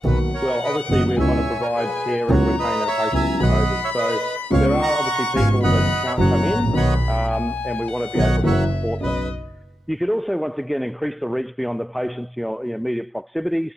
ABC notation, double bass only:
X:1
M:4/4
L:1/8
Q:1/4=107
K:B
V:1 name="Double bass" clef=bass
B,,, z2 F,,, C,, z3 | C,, z2 C,, B,,, z3 | C,, z2 G,,, F,,, z F,,, =A,,, | B,,, z4 B,,, F,,, z |
B,,, z6 z |]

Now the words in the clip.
Well, obviously we want to provide care and retain our patients in COVID. So there are obviously people that can't come in um, and we want to be able to help support them. You could also, once again, increase the reach beyond the patient's immediate proximity.